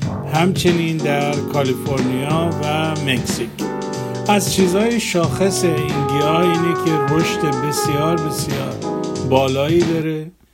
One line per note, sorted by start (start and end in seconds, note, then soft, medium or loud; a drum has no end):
0.02 0.64 F#1 loud
0.02 kick loud
0.02 closed hi-hat medium
0.35 closed hi-hat medium
0.56 kick loud
0.56 closed hi-hat medium
0.67 1.29 A#1 medium
0.67 snare loud
0.67 closed hi-hat loud
0.88 closed hi-hat soft
0.99 1.93 F#3 medium
0.99 1.93 A#3 medium
0.99 1.93 C#4 medium
0.99 1.93 F4 medium
0.99 1.09 G4 medium
0.99 closed hi-hat medium
1.08 1.97 G#4 medium
1.21 closed hi-hat soft
1.32 1.84 G#1 medium
1.32 closed hi-hat medium
1.54 closed hi-hat soft
1.65 closed hi-hat medium
1.86 muted upright bass stroke soft
1.86 kick medium
1.86 closed hi-hat soft
1.97 2.29 F#1 medium
1.97 2.27 G3 medium
1.97 2.28 B3 medium
1.97 2.29 D4 medium
1.97 2.29 F#4 medium
1.97 2.07 G#4 medium
1.97 snare medium
1.97 closed hi-hat medium
2.05 2.36 A4 medium
2.29 3.24 G1 loud
2.29 3.37 G3 medium
2.29 3.38 B3 medium
2.29 3.38 D4 medium
2.29 3.38 F#4 medium
2.29 2.39 G#4 medium
2.29 kick loud
2.29 closed hi-hat medium
2.38 3.42 A4 loud
2.52 closed hi-hat soft
2.63 closed hi-hat medium
2.84 closed hi-hat soft
2.96 closed hi-hat medium
3.17 kick medium
3.17 snare soft
3.17 closed hi-hat medium
3.28 3.79 D2 loud
3.28 snare loud
3.28 closed hi-hat loud
3.59 4.53 G3 medium
3.59 4.53 B3 medium
3.59 4.54 D4 medium
3.59 4.54 F#4 medium
3.59 4.54 A4 medium
3.59 closed hi-hat medium
3.82 muted upright bass stroke soft
3.82 closed hi-hat soft
3.93 4.45 B1 medium
3.93 closed hi-hat medium
4.15 closed hi-hat soft
4.26 closed hi-hat medium
4.47 muted upright bass stroke soft
4.47 kick medium
4.47 closed hi-hat soft
4.57 5.21 D#1 medium
4.57 4.84 G3 medium
4.57 4.84 B3 medium
4.57 4.84 D4 medium
4.57 4.84 F#4 medium
4.57 4.85 A4 medium
4.57 snare medium
4.57 closed hi-hat loud
4.80 closed hi-hat soft
4.91 closed hi-hat medium
5.12 closed hi-hat soft
5.23 5.86 E1 loud
5.23 5.93 F#4 medium
5.23 kick loud
5.23 closed hi-hat medium
5.56 closed hi-hat medium
5.77 kick medium
5.77 closed hi-hat medium
5.89 6.51 F#1 medium
5.89 6.57 G#4 medium
5.89 snare loud
5.89 closed hi-hat medium
6.10 closed hi-hat soft
6.21 6.47 F#3 medium
6.21 6.47 B3 medium
6.21 6.47 D#4 medium
6.21 6.48 E4 medium
6.21 6.48 G#4 medium
6.21 closed hi-hat medium
6.43 closed hi-hat soft
6.54 7.05 G#1 medium
6.54 6.88 F#4 loud
6.54 closed hi-hat medium
6.75 closed hi-hat soft
6.86 7.56 G#4 loud
6.86 closed hi-hat medium
7.08 muted upright bass stroke soft
7.08 kick medium
7.08 closed hi-hat medium
7.18 7.81 D#1 medium
7.18 8.12 F#3 medium
7.18 8.12 B3 medium
7.18 8.13 D#4 medium
7.18 8.13 E4 medium
7.18 8.13 F#4 medium
7.18 snare loud
7.18 closed hi-hat loud
7.52 7.75 A4 medium
7.52 closed hi-hat medium
7.73 8.35 G#4 loud
7.73 closed hi-hat soft
7.85 8.47 E1 loud
7.85 kick loud
7.85 closed hi-hat medium
8.16 8.43 F#3 medium
8.16 8.43 B3 medium
8.16 8.43 D#4 soft
8.16 8.43 E4 medium
8.16 8.44 G#4 medium
8.16 closed hi-hat medium
8.39 kick loud
8.39 closed hi-hat medium
8.49 9.12 G#1 medium
8.49 snare loud
8.49 closed hi-hat loud
8.71 closed hi-hat soft
8.81 9.31 F#3 medium
8.81 9.32 B3 medium
8.81 9.32 D#4 medium
8.81 9.32 E4 medium
8.81 9.33 G#4 medium
8.81 closed hi-hat medium
9.04 closed hi-hat soft
9.15 9.66 F#1 medium
9.15 closed hi-hat medium
9.37 closed hi-hat soft
9.48 closed hi-hat medium
9.69 muted upright bass stroke soft
9.69 kick medium
9.69 closed hi-hat soft
9.80 10.02 F1 medium
9.80 10.01 B3 soft
9.80 10.01 G#4 medium
9.80 snare loud
9.80 closed hi-hat loud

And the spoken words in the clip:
همچنین در کالیفرنیا و مکزیک. از چیزهای شاخص این گیاه اینه که رشد بسیار بسیار بالایی داره